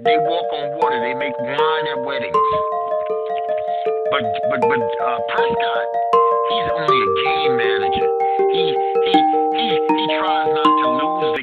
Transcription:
\new Staff \with { instrumentName = "Celesta" } { \time 3/4 \key bes \major \tempo 4 = 79 << { f''4 a''4 bes''4 | c'''2~ c'''8 r8 | a''4 bes''4 c'''4 | d'''2~ d'''8 r8 |
\key ees \lydian g''4 bes''4 c'''4 | } \\ { bes'16 d''16 d''16 d''16 bes'16 d''16 d''16 d''16 bes'16 d''16 d''16 d''16 | a'16 ees''16 f''16 ees''16 a'16 f''16 ees''16 f''16 a'16 ees''16 f''16 ees''16 | bes'16 d''16 f''16 d''16 bes'16 f''16 d''16 f''16 bes'16 d''16 f''16 d''16 | g'16 bes'16 g''16 bes'16 g'16 g''16 bes'16 g''16 g'16 bes'16 g''16 bes'16 |
ees'16 bes'16 g''16 bes'16 ees'16 ees''16 g''16 bes'16 ees'16 ees''16 g''16 bes'16 | } >> }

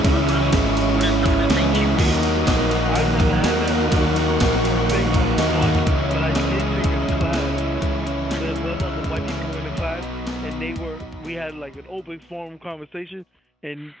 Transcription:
<<
  \new Staff \with { instrumentName = "String machine" } { \time 4/4 \key cis \dorian \tempo 4 = 123 << { dis'''1~ | dis'''1 | cis'''1 | dis'''1 |
e'''1 | b''1~ | b''1 | } \\ { <cis'' e''>1 | <ais' fis''>1~ | <ais' fis''>1 | <cis'' e''>1~ |
<cis'' e''>1 | <dis'' ais''>1~ | <dis'' ais''>1 | } >> }
  \new Staff \with { instrumentName = "Overdriven electric guitar" } { \time 4/4 \key cis \dorian <cis e gis cis' e'>8 <gis cis' e'>8 <e gis cis' e'>8 <gis cis' e'>4. <e gis cis' e'>8 <gis cis' e'>8 | <dis ais dis' fis'>8 <ais dis' fis'>8 <dis ais dis' fis'>8 <ais dis' fis'>4. <dis ais dis' fis'>8 <ais dis' fis'>8 | <dis ais dis' fis'>8 <ais dis' fis'>8 <dis ais dis' fis'>8 <ais dis' fis'>4. <dis ais dis' fis'>8 <ais dis' fis'>8 | <cis e gis cis' e'>8 <gis cis' e'>8 <cis e gis cis' e'>8 <gis cis' e'>8 <e gis cis' e'>8 <gis cis' e'>8 <cis e gis cis' e'>8 <gis cis' e'>8 |
<cis e gis cis' e'>8 <gis cis' e'>8 <cis e gis cis' e'>8 <gis cis' e'>8 <e gis cis' e'>8 <gis cis' e'>8 <cis e gis cis' e'>8 <gis cis' e'>8 | <b, fis b dis' fis'>8 <b dis' fis'>8 <b, fis b dis' fis'>8 <b dis' fis'>8 <fis b dis' fis'>8 <b dis' fis'>8 <b, fis b dis' fis'>8 <b dis' fis'>8 | <b, fis b dis' fis'>8 <b dis' fis'>8 <b, fis b dis' fis'>8 <b dis' fis'>8 <fis b dis' fis'>8 <b dis' fis'>8 <b, fis b dis' fis'>8 <b dis' fis'>8 | }
  \new Staff \with { instrumentName = "Overdriven electric guitar" } { \clef bass \time 4/4 \key cis \dorian <cis gis cis' e'>8 <gis cis' e'>8 <cis gis cis' e'>4. <gis cis' e'>8 <cis gis cis' e'>8 <gis cis' e'>8 | <dis fis ais dis'>8 <fis ais dis'>8 <dis fis ais dis'>4. <fis ais dis'>8 <dis fis ais dis'>8 <fis ais dis'>8 | <dis fis ais dis'>8 <fis ais dis'>8 <dis fis ais dis'>4. <fis ais dis'>8 <dis fis ais dis'>8 <fis ais dis'>8 | <cis e gis cis'>8 <e gis cis'>8 <cis e gis cis'>8 <e gis cis'>4. <cis e gis cis'>8 <e gis cis'>8 |
<cis e gis cis'>8 <e gis cis'>8 <cis e gis cis'>8 <e gis cis'>4. <cis e gis cis'>8 <e gis cis'>8 | <b, fis b dis'>8 <fis b dis'>8 <b, fis b dis'>8 <fis b dis'>4. <b, fis b dis'>8 <fis b dis'>8 | <b, fis b dis'>8 <fis b dis'>8 <b, fis b dis'>8 <fis b dis'>4. <b, fis b dis'>8 <fis b dis'>8 | }
  \new Staff \with { instrumentName = "Clean electric guitar" } { \clef bass \time 4/4 \key cis \dorian <e gis>8 e8 gis8 e8 e8 gis4 gis8 | fis8 fis8 ais8 fis8 fis8 ais8 dis'8 ais8 | fis8 fis8 ais8 fis8 fis8 ais8 dis'8 ais8 | e8 e8 gis4 gis4 e8 e8 |
e8 e8 gis4 gis4 e8 e8 | fis8 fis4 dis'4 dis'8 fis8 fis8 | fis8 fis4 dis'4 dis'8 fis8 fis8 | }
  \new Staff \with { instrumentName = "Fingered electric bass" } { \clef bass \time 4/4 \key cis \dorian cis,4 gis,,2 cis,4 | dis,4 ais,,2 dis,4 | dis,4 ais,,2 dis,4 | cis,2 cis,8 cis,4. |
cis,2 cis,8 cis,4. | b,,2 b,,8 b,,4. | b,,2 b,,8 b,,4. | }
  \new DrumStaff \with { instrumentName = "Drums" } \drummode { \time 4/4 <bd cymr>8 cymr8 <bd cymr sn>8 cymr8 cymr8 <bd cymr>8 <cymr sn>8 <cymr sn>8 | <cymc bd>8 cymr8 <bd cymr sn>8 cymr8 cymr8 <bd cymr>8 <cymr sn>8 cymr8 | <bd cymr>8 cymr8 <bd cymr sn>8 cymr8 cymr8 <bd cymr>8 <cymr sn>16 tommh16 <cymr toml>16 tomfh16 | <hh bd>8 hh8 <hh sn>8 hh8 <hh bd>8 <hh bd sn>16 bd16 <hh sn>8 hh8 |
<hh bd>8 hh8 <hh sn>8 hh8 <hh bd>8 <hh bd sn>16 bd16 <hh sn>8 hh8 | <hh bd>8 hh8 <hh sn>8 hh8 <hh bd>8 <hh bd>16 bd16 <hh sn>8 hh8 | <hh bd>8 hh8 <hh sn>8 hh8 <hh bd>8 <hh bd>16 bd16 <hh sn>8 hh8 | }
>>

